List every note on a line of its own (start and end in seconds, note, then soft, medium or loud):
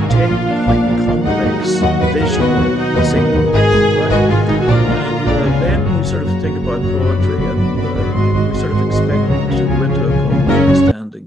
0.00 1.18 A#2 soft
0.00 0.10 G#3 medium
0.00 1.11 A#3 soft
0.00 2.36 D4 soft
0.00 0.04 F#4 medium
0.06 0.17 A#1 medium
0.06 0.17 A#2 medium
0.06 0.47 F3 medium
0.06 1.25 F3 medium
0.06 2.35 A#3 medium
0.06 0.48 F4 medium
0.06 2.39 D5 soft
0.06 1.24 F5 medium
0.06 0.28 F5 medium
0.29 0.37 A#1 soft
0.29 0.37 A#2 soft
0.29 0.37 A#4 soft
0.29 0.37 F5 soft
0.48 1.24 A#3 medium
0.48 1.06 D4 medium
0.67 0.75 A#1 medium
0.67 0.75 A#2 medium
0.67 0.86 F5 medium
0.87 0.95 A#1 soft
0.87 0.94 A#2 soft
0.87 0.95 A#4 medium
0.87 0.95 F5 soft
1.06 1.14 A#1 soft
1.06 1.13 A#2 soft
1.06 2.20 D#3 medium
1.06 1.15 D5 soft
1.06 1.14 F5 medium
1.12 2.34 A#3 soft
1.17 2.29 F#4 soft
1.21 1.32 D#2 medium
1.21 3.53 F#3 medium
1.21 1.62 G#3 medium
1.21 1.60 D#4 medium
1.21 2.39 F#5 soft
1.25 1.33 D#2 medium
1.25 1.43 D#5 medium
1.25 1.43 F#5 medium
1.25 3.50 F#5 medium
1.43 1.51 D#2 soft
1.43 1.53 D#2 soft
1.43 1.53 D#5 soft
1.62 2.38 F#3 medium
1.62 2.01 F#4 medium
1.82 1.90 D#2 medium
1.82 2.00 D#5 medium
1.82 2.00 F#5 medium
2.01 2.09 D#2 soft
2.01 2.09 B4 medium
2.01 2.09 D#5 medium
2.19 2.28 D#2 medium
2.19 2.28 D#2 soft
2.19 3.46 D#3 medium
2.19 2.30 A#4 medium
2.19 2.27 D#5 medium
2.19 2.27 F5 medium
2.26 3.39 B3 soft
2.26 2.39 G#4 medium
2.30 3.50 F#4 soft
2.35 4.64 B2 medium
2.35 2.92 D#3 medium
2.35 3.13 B3 medium
2.35 3.48 D#5 soft
2.39 2.47 D#2 medium
2.39 2.77 F#4 medium
2.39 2.57 B4 medium
2.39 2.57 D#5 medium
2.58 2.66 D#2 medium
2.58 2.66 F#4 medium
2.58 2.66 B4 soft
2.78 3.34 D#4 medium
2.95 3.03 D#2 medium
2.95 3.04 D#2 medium
2.95 3.14 B4 medium
2.95 3.14 D#5 medium
3.15 3.23 D#2 medium
3.15 3.24 F#4 medium
3.15 4.30 A#4 medium
3.15 3.23 B4 medium
3.34 3.42 D#2 medium
3.34 3.43 D#2 medium
3.34 4.61 G#2 medium
3.34 3.43 B4 medium
3.40 4.64 B3 soft
3.40 4.66 D#4 soft
3.49 3.61 G#2 medium
3.49 4.66 D#3 medium
3.49 4.68 D#5 soft
3.53 3.61 G#1 medium
3.53 4.07 G#4 loud
3.53 3.71 B4 medium
3.53 3.72 D#5 medium
3.53 4.66 G#5 medium
3.73 3.80 G#1 medium
3.73 3.80 G#2 medium
3.73 3.80 G#4 soft
3.73 3.81 B4 medium
4.10 4.19 G#1 medium
4.10 4.18 G#2 medium
4.10 4.30 F#4 medium
4.10 4.29 B4 medium
4.10 4.29 D#5 medium
4.28 4.39 G#1 medium
4.28 4.37 G#2 medium
4.28 4.67 G#3 medium
4.28 4.38 F4 medium
4.28 4.38 G#4 medium
4.28 4.38 B4 medium
4.48 4.57 G#1 medium
4.48 4.57 G#2 soft
4.48 5.39 A#2 medium
4.48 4.58 D#4 medium
4.48 4.58 B4 medium
4.56 5.41 A#3 soft
4.56 4.69 F#4 medium
4.61 5.44 D4 soft
4.65 4.76 A#1 medium
4.65 4.76 A#2 medium
4.65 5.46 D3 medium
4.65 5.05 F3 medium
4.65 5.46 A#3 medium
4.65 5.46 A#4 soft
4.65 4.86 D5 medium
4.65 5.46 A#5 medium
4.69 5.27 F4 medium
4.87 4.95 A#1 soft
4.87 4.95 A#2 soft
4.87 4.96 F4 medium
4.87 4.96 D5 soft
5.06 5.45 A#3 medium
5.26 5.34 A#1 medium
5.26 5.34 A#2 medium
5.26 5.78 C#3 medium
5.26 5.46 D4 medium
5.26 5.45 D5 medium
5.33 5.80 G#3 soft
5.37 5.75 C#4 soft
5.42 5.65 C#3 soft
5.42 5.64 G#3 medium
5.42 5.65 B3 soft
5.42 5.85 F4 medium
5.42 5.85 B4 soft
5.46 5.54 C#2 soft
5.46 5.54 C#3 soft
5.46 5.54 G#4 medium
5.46 5.54 B4 soft
5.46 5.66 G#5 medium
5.66 5.74 C#2 soft
5.66 6.82 F#2 soft
5.66 5.73 C#3 soft
5.66 5.74 B4 medium
5.72 6.86 F#3 soft
5.77 6.98 C#4 soft
5.81 5.93 F#2 soft
5.81 6.95 A#3 soft
5.81 8.10 F#4 soft
5.81 7.00 A#4 soft
5.85 5.93 F#1 soft
5.85 6.96 C#3 soft
5.85 8.11 F#3 soft
5.85 6.03 F#4 soft
5.85 6.03 C#5 soft
5.85 6.04 A#5 soft
6.04 6.13 F#1 soft
6.04 6.12 F#2 soft
6.04 6.21 F#4 soft
6.04 6.23 C#5 soft
6.04 6.23 A#5 soft
6.22 6.32 F#1 soft
6.22 6.31 F#2 soft
6.22 6.42 F#4 soft
6.22 6.41 C#5 soft
6.22 6.42 A#5 soft
6.42 6.51 F#1 soft
6.42 6.50 F#2 soft
6.42 6.59 F#4 soft
6.42 6.62 C#5 soft
6.42 6.61 A#5 soft
6.60 6.70 F#1 soft
6.60 6.70 F#2 soft
6.60 6.80 F#4 soft
6.60 6.81 C#5 soft
6.60 6.80 A#5 soft
6.81 6.89 F#1 soft
6.81 6.89 F#2 soft
6.81 8.08 F#2 soft
6.81 6.99 F#4 soft
6.81 7.01 C#5 soft
6.81 7.00 A#5 soft
6.87 8.00 F#3 soft
6.92 8.12 D4 soft
6.97 7.08 F#2 soft
6.97 8.11 B3 soft
6.97 7.18 F#4 soft
6.97 8.14 B4 soft
6.97 7.18 D5 soft
7.01 7.08 F#1 soft
7.01 8.11 D3 soft
7.01 7.19 B5 soft
7.19 7.27 F#1 soft
7.19 7.27 F#2 soft
7.19 7.37 F#4 soft
7.19 7.37 D5 soft
7.19 7.38 B5 soft
7.38 7.46 F#1 soft
7.38 7.46 F#2 soft
7.38 7.57 F#4 soft
7.38 7.56 D5 soft
7.38 7.56 B5 soft
7.57 7.65 F#1 soft
7.57 7.65 F#2 soft
7.57 7.76 F#4 soft
7.57 7.76 D5 soft
7.57 7.74 B5 soft
7.75 7.84 F#1 soft
7.75 7.84 F#2 medium
7.75 7.95 F#4 soft
7.75 7.96 D5 soft
7.75 7.95 B5 soft
7.95 8.03 F#1 soft
7.95 8.03 F#2 soft
7.95 9.22 G#2 soft
7.95 8.14 F#4 soft
7.95 8.15 D5 soft
7.95 8.14 B5 soft
8.01 9.15 F#3 soft
8.06 9.26 D#4 soft
8.10 8.22 G#1 medium
8.10 8.22 G#2 medium
8.10 9.29 C5 soft
8.14 9.26 D#3 medium
8.14 9.65 F#3 medium
8.14 9.26 C4 medium
8.14 8.33 F#4 soft
8.14 9.26 G#4 medium
8.14 8.33 D#5 medium
8.14 8.33 C6 medium
8.33 8.41 G#1 soft
8.33 8.41 G#2 soft
8.33 8.52 F#4 soft
8.33 8.52 D#5 soft
8.33 8.50 C6 soft
8.52 8.61 G#1 medium
8.52 8.60 G#2 medium
8.52 8.70 F#4 soft
8.52 8.71 D#5 soft
8.52 8.68 C6 soft
8.69 8.80 G#1 soft
8.69 8.79 G#2 soft
8.69 8.89 F#4 soft
8.69 8.90 D#5 soft
8.69 8.89 C6 soft
8.90 8.99 G#1 medium
8.90 8.98 G#2 medium
8.90 9.08 F#4 soft
8.90 9.08 D#5 soft
8.90 9.09 C6 soft
9.09 9.18 G#1 medium
9.09 9.17 G#2 soft
9.09 9.50 C#3 soft
9.09 9.27 F#4 soft
9.09 9.29 D#5 soft
9.09 9.29 C6 soft
9.16 9.64 F#3 soft
9.21 9.59 C#4 soft
9.25 9.37 C#2 soft
9.25 9.37 C#3 medium
9.25 9.47 F#4 soft
9.25 9.68 A#4 soft
9.25 9.49 C#5 soft
9.25 9.48 A#5 soft
9.29 10.24 C#3 medium
9.29 9.66 C#3 medium
9.29 10.25 C#4 medium
9.29 9.67 A#4 medium
9.48 9.57 C#2 soft
9.48 9.57 C#3 soft
9.48 10.40 C#3 soft
9.48 9.68 F#4 soft
9.48 9.68 C#5 soft
9.48 9.68 A#5 soft
9.56 10.43 F3 soft
9.60 10.85 C#4 soft
9.64 9.76 C#3 soft
9.64 9.87 F4 soft
9.64 10.47 G#4 soft
9.64 9.88 G#5 soft
9.69 9.77 C#2 soft
9.69 9.76 C#3 soft
9.69 10.24 F3 soft
9.69 10.26 G#4 soft
9.69 9.89 C#5 soft
9.77 9.84 C#3 soft
9.85 9.97 C#2 soft
9.85 9.91 C#3 soft
9.85 9.97 C#3 soft
9.85 10.07 F4 soft
9.90 9.99 C#3 soft
9.90 10.08 C#5 soft
9.90 10.06 G#5 soft
10.00 10.06 C#3 soft
10.08 10.17 C#2 soft
10.08 10.15 C#3 soft
10.08 10.16 C#3 soft
10.08 10.27 F4 soft
10.08 10.27 C#5 soft
10.08 10.28 G#5 soft
10.16 10.22 C#3 soft
10.23 10.30 C#3 medium
10.28 10.36 C#2 soft
10.28 10.37 C#3 soft
10.28 10.37 C#3 medium
10.28 10.47 F4 soft
10.28 10.46 C#5 medium
10.28 10.48 G#5 medium
10.39 10.46 C#3 medium
10.46 10.55 F#1 medium
10.46 10.56 F#1 medium
10.46 10.55 F#2 medium
10.46 10.91 F#2 medium
10.46 10.61 C#3 medium
10.46 10.60 A#3 medium
10.46 10.66 C#4 medium
10.46 10.91 C#4 loud
10.46 10.66 A#4 medium
10.46 10.91 C#5 medium
10.46 10.91 C#5 loud
10.67 10.75 F#1 medium
10.67 10.75 F#2 medium
10.67 10.91 F#3 medium
10.67 10.75 F#4 medium
10.67 10.76 C#5 medium
10.86 10.91 F#1 medium
10.86 10.91 F#2 medium
10.86 10.91 C#4 medium
10.86 10.91 A#4 medium
10.86 10.91 F#5 medium